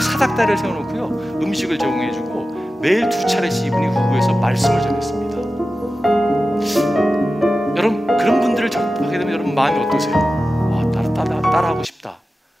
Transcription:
grand piano
Already playing: D#2 A#2 F#3 A#3 D#4 A#4 F#5 G#5 A#5 B5 C#6 D#6 F#6
0.00 F6
0.05 D#6
0.14 C#6
0.20 F#4 B5
0.30 G#5
0.40 D#4 D#5 A#5
0.65 A#3
0.87 D#4
1.10 A#3
1.33 D#4
1.58 A#3
1.80 D#4 B4 G#5
2.06 A#3
2.30 D#4
2.55 F#4
2.80 D#4
3.02 A#3 G#4 F5
3.24 F#3 A#4 F#5
3.51 A#2
3.72 F#3 C#5 A#5
3.96 A#2 B4 G#5
4.18 F#3 C#5 A#5
4.44 A#2
4.61 D2 F5
4.66 G#4
4.90 D3
5.13 G#3
5.37 B3
5.59 F4
5.82 B3
6.04 G#3 G#4 F5
6.30 D3
6.52 G#3
6.75 D3 F4 D5
6.96 G#3 F#4 D#5
7.21 D3
7.41 G#3 F4 D5
7.66 D3
7.89 G#3
8.09 B3 G#4 F5
8.29 F4 F#4 D#5
8.54 B3
8.75 G#3 G#4 F5
9.00 D3
9.22 G#3
9.46 D3
9.68 G#3 B4 G#5
9.90 D3 D#5 B5
10.13 D#2 D#5 A#5
10.37 A#2
10.60 F#3
10.82 A#3
11.03 D#4
11.23 F#4
11.44 A#4 F#5 C#6
11.69 F#4

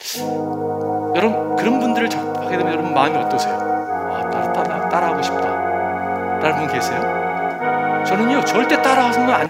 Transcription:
accordion
0.15 G#2 D#3 B3 A#4 F#5
3.88 F#2 F3 A#3 G#4
7.60 G#2 D#3 B3 A#4 F#5

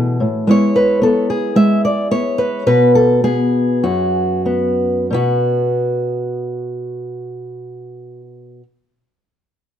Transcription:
steel-string acoustic guitar
Already playing: A2 B2 G#4
0.20 A2
0.47 G#3 B3 E4 C#5
0.76 B4
1.01 B3 A4
1.30 G#4
1.56 G#3 E5
1.85 D5
2.11 B3 C#5
2.38 B4
2.66 B2 B3 F#4 B4
2.95 A4
3.24 B3 G#4
3.83 F#2 F#4
4.46 B3
5.10 B2 B3 F#4

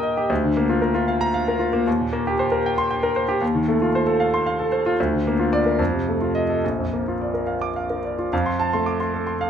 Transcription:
grand piano
Already playing: D#2 A#2 A#3 G4 A#4 D#5 G5 D#6
0.03 D#5
0.17 G4
0.30 D2
0.44 D3
0.57 A#3
0.70 F4
0.82 A#4
0.94 F4
1.08 F5
1.21 A#5
1.34 F5
1.48 A#4
1.59 F4
1.73 A#3
1.87 D#2
2.00 A#2
2.13 A#3
2.27 G4
2.39 C5
2.52 A#4
2.66 G5
2.78 C6
2.91 G5
3.03 A#4
3.16 C5
3.28 G4
3.41 D#2
3.55 D#3
3.68 A3
3.82 F4
3.95 C5
4.07 A4
4.20 F5
4.34 C6
4.46 F5
4.59 A4
4.72 C5
4.86 F4
5.00 D2
5.13 D3
5.27 A#3
5.39 F4
5.53 D5
5.66 A#4
5.79 F2
5.94 C3
6.08 A3
6.21 F4
6.35 D#5
6.49 A4
6.64 A#1
6.79 F2
6.93 A#3
7.08 F4
7.21 D5
7.34 A#4
7.47 F5
7.62 D6
7.76 F5
7.90 A#4
8.04 D5
8.19 F4
8.33 F2 F5
8.46 C6
8.60 A5
8.73 A3 C6
8.86 D6
9.00 C6
9.14 A4
9.27 C6
9.41 F5

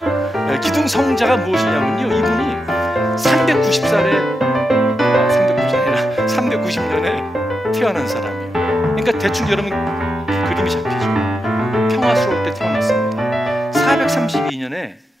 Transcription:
grand piano
0.06 G2 D4 C5
0.34 A2 G4 A#4
0.50 F4
0.64 G2 E4
0.94 F2 F4 A4
1.09 G4
1.24 G2 F4 C5
1.53 A2 E4 C#5
1.67 F4
1.81 G4
2.10 E2 A4
2.23 F4
2.39 G4
2.68 F2 F4 D5
2.96 A2 C5
3.25 C3 E4 C5
3.40 B4
3.54 D4 A4
3.83 E3 C4 D5
3.99 C5
4.12 D3 B4
4.41 C3 B3 C5
4.55 D5
4.70 A2 C4 C5
4.99 B2 D4 B4
5.14 C5
5.29 D5
5.57 C3 E5
5.73 C5
5.87 B2 D5
6.18 A2 E4 C5
6.47 D4
6.77 F2 B4
6.92 A4
7.06 G4
7.35 G2 C5
7.50 B4
7.65 A2 A4
7.95 G2 B4
8.10 C5
8.25 B4
8.55 F2 A4
8.62 B4
8.68 E2 A4
8.84 D2
9.13 G2
9.27 F2
9.43 D2
9.71 E2 G4
9.87 F2
10.00 E2
10.28 G2 B4
10.43 F2
10.58 E2 A4
10.85 B2 G4
11.01 A2
11.16 G2
11.44 A2 F4
11.59 B2
11.73 A2 A4
12.02 B2 D5
12.17 C5
12.31 G2 B4
12.61 A2 E5
12.75 D5
12.89 C5
13.18 B2 D5
13.32 E5
13.46 D5
13.75 D3 F4 F5
13.89 E4
14.04 E3 D4 E5
14.34 D3 G4 F5

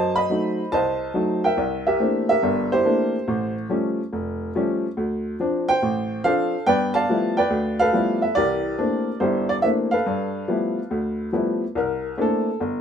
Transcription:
upright piano
Already playing: F#2 C5 D#5 A5
0.16 D#5 B5
0.30 F#3 A3 D#4
0.72 C2 C5 D#5 A5
1.14 F#3 A3 D#4
1.44 A#4 E5 G5
1.57 C2
1.87 G4 A#4 E5
2.00 E3 A3 A#3 C4 D4
2.29 G4 A#4 E5
2.43 G1 G2
2.72 E4 G4 C5
2.85 E3 A3 A#3 C4 D4
3.28 A1
3.69 F3 G3 A3 C#4
4.13 F1
4.55 F3 G3 A3 C#4
4.97 D2
5.40 F3 C4 D4
5.69 C5 G5
5.83 A1
6.24 F3 C4 D4 A4 C5 F5
6.67 G2 B3 B4 D5 G5
6.94 D5 F5 A5
7.09 F3 G3 A3 B3 E4
7.37 B4 D5 G5
7.50 D2
7.79 A4 B4 F5
7.93 F3 G3 A3 B3 E4
8.22 E5
8.35 C2 E3 G4 A#4 D5
8.78 E3 A3 A#3 C4 D4
9.20 G1 G2 E4 G4 C5
9.49 D5
9.62 E3 A3 A#3 C4 D4 E5
9.91 A4 B4 F5
10.06 G2
10.48 F3 G3 A3 B3 E4
10.91 D2
11.32 F3 G3 A3 B3 E4
11.75 C2 A#4
12.17 A3 A#3 C4 D4 E4
12.21 A4
12.60 G1

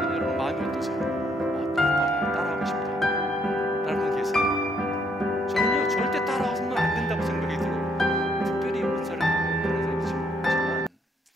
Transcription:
grand piano
Already playing: G2 G3 C4 E4 C5 E5 F5 C6 E6 F6
0.20 G3 C4 E4
0.60 G3 C4 E4
1.00 G3 C4 E4
1.40 G3 C4 E4
1.77 D2 F5 F6
2.22 G3 B3 G4
2.61 G3 B3 G4
3.02 G3 B3 G4 G5 G6
3.44 G3 B3 G4
3.91 G3 B3 G4
4.34 G2 D6 D7
4.78 G3 B3 G4
5.20 G3 B3 G4
5.56 G3 B3 G4 B5 B6
5.99 G3 B3 G4
6.39 G3 B3 G4
6.77 E2 A5 A6
7.19 G3 C4 G4
7.60 G3 C4 G4
8.00 G3 C4 G4 G5 G6
8.40 G3 C4 G4
8.82 G3 C4 G4
9.21 E2 A5 A6
9.64 G3 C4 G4
10.04 G3 C4 G4
10.44 G3 C4 G4 A5 A6

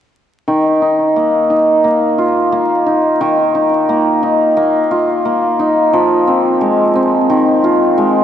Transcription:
hammered dulcimer
0.48 D#3
0.82 D#4
1.16 A#3
1.50 D#4
1.84 A#3
2.18 F4
2.52 A#3
2.86 D#4
3.21 D#3
3.55 D#4
3.89 A#3
4.23 D#4
4.57 A#3
4.91 F4
5.25 A#3
5.59 D#4
5.93 F3
6.27 C4
6.61 G#3
6.96 C4
7.30 D#3
7.64 F4
7.97 G#3

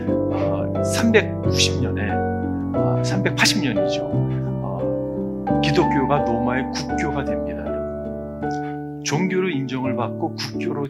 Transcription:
felt piano
0.07 G1 G2 E4 G4 C5
0.40 E3 D5
0.75 G2 G4 C5 E5
1.10 E3
1.43 F#1 F#2 F#4 A#4 C#5
1.79 C#3
2.09 A#3 A#4 C#5 F#5
2.43 C#4
2.74 B1 B2 B4 E5
3.10 D3
3.44 D4
3.76 G4 D5 F#5
4.12 C2 C3
4.46 G3
4.79 D4 G4 C5
5.16 G3
5.47 D2 D3 B4 D5 G5
5.82 B3 A5
6.16 D3 B4 D5 G5
6.54 B3
6.89 D2 D3 A4 F#5
7.27 A3 D5
7.66 F#4 E5
8.04 A3
8.41 D3 A4 F#5
9.13 A3 D4 F#4
9.84 A2 F#4 D5
10.53 A3 D4 F#4

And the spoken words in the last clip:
390년에 380년이죠. 기독교가 로마의 국교가 됩니다, 여러분. 종교로 인정을 받고 국교로